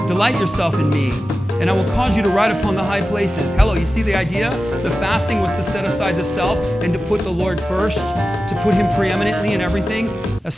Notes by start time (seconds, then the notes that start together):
Already playing: A2 G3 C4 D#4 C6
0.15 D6, high conga, maracas
0.34 C#6, cowbell, high conga, short guiro, maracas
0.53 G#2 D6, cowbell, high conga, short guiro, maracas
0.72 F#3 A#3 C4 D#6, cowbell, high conga, long guiro, maracas
0.92 cowbell, high bongo, maracas
1.10 G2, cowbell, high conga, short guiro, maracas
1.29 low bongo, high conga, short guiro, maracas
1.49 A#2 A#4, high bongo, high conga, long guiro, maracas
1.68 C3 A#3 A#4 C5 D5, high bongo, high conga, maracas
1.87 D3 D5, high bongo, high conga, short guiro, maracas
2.05 D2 G3 G4 G5, high bongo, high conga, low conga, short guiro, maracas
2.25 F3 F5, high bongo, high conga, long guiro, maracas
2.44 D#3 A#3 A#4 D#5 F5, high bongo, high conga, maracas
2.62 F2, high bongo, low bongo, high conga, short guiro, maracas
2.81 D3 F3 F4 D5 F5, high conga, short guiro, maracas
3.01 C3 F3 F4 C5 F5, high bongo, high conga, long guiro, maracas
3.20 high bongo, high conga, maracas
3.38 F3 F4 F5, high bongo, high conga, short guiro, maracas
3.57 C2, high bongo, short guiro, maracas
3.76 A3 A4 C5, high bongo, long guiro, maracas
3.95 A3 A4 C5, high bongo, high conga, maracas
4.14 A#1, high bongo, low bongo, high conga, short guiro, maracas
4.34 D3 D4 D5, high conga, short guiro, maracas
4.52 A#2 A#4, high bongo, long guiro, maracas
4.71 C3 F3 F4 A4 C5, high bongo, high conga, maracas
4.84 C#3 C#5
4.90 D3 D5, high bongo, high conga, short guiro, maracas
5.10 F2 D3 D4 D5, high bongo, high conga, low conga, short guiro, maracas
5.29 F3 F5, high bongo, high conga, low conga, long guiro, maracas
5.47 D3 F3 F4 A4 D5, high bongo, high conga, maracas
5.66 E2 D3 D5, high bongo, low bongo, high conga, short guiro, maracas
5.85 C3 D3 D4 C5 D5, high conga, short guiro, maracas
6.05 B2 D3 D4 B4 D5, high bongo, high conga, long guiro, maracas
6.24 high bongo, high conga, maracas
6.43 D3 D4 D5, high bongo, high conga, short guiro, maracas
6.62 A1, high bongo, short guiro, maracas
6.81 E3 E4 G4, high bongo, high conga, long guiro, maracas
7.00 C#2 E3 E4 G4, high bongo, high conga, maracas
7.19 D2, high bongo, low bongo, high conga, short guiro, maracas
7.39 D3 D4 D5, high conga, short guiro, maracas
7.58 D3 D5, high bongo, high conga, long guiro, maracas
7.77 D#3 F3 F4 A4 D#5, high bongo, high conga, maracas
7.96 F3 F5, high bongo, high conga, short guiro, maracas
8.15 A1 D3 G3 D4 D5 G5, high bongo, high conga, low conga, short guiro, maracas
8.34 high bongo, high conga, low conga, long guiro, maracas
8.54 F3 F4 A4 F5, high bongo, high conga, maracas
8.72 A1 F3 F5, high bongo, low bongo, high conga, short guiro, maracas
8.91 D3 D#3 D#4 D5 D#5, high conga, short guiro, maracas
9.10 D#3 F3 D#4 D#5 F5, high bongo, high conga, long guiro, maracas
9.29 D#3 D#5, high bongo, high conga, maracas
9.48 D#3 D#4 C5 D#5, high bongo, high conga, short guiro, maracas
9.52 C3
9.67 D2, high bongo, short guiro, maracas
9.86 F#3 F#4 A#4, high bongo, high conga, long guiro, maracas
10.06 G#1 F#3 F#4 A#4, high bongo, high conga, maracas
10.24 G1, high bongo, low bongo, high conga, short guiro, maracas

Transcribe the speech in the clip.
Delight yourself in me and I will cause you to ride upon the high places. Hello, you see the idea? The fasting was to set aside the self and to put the Lord first, to put Him preeminently in everything. That's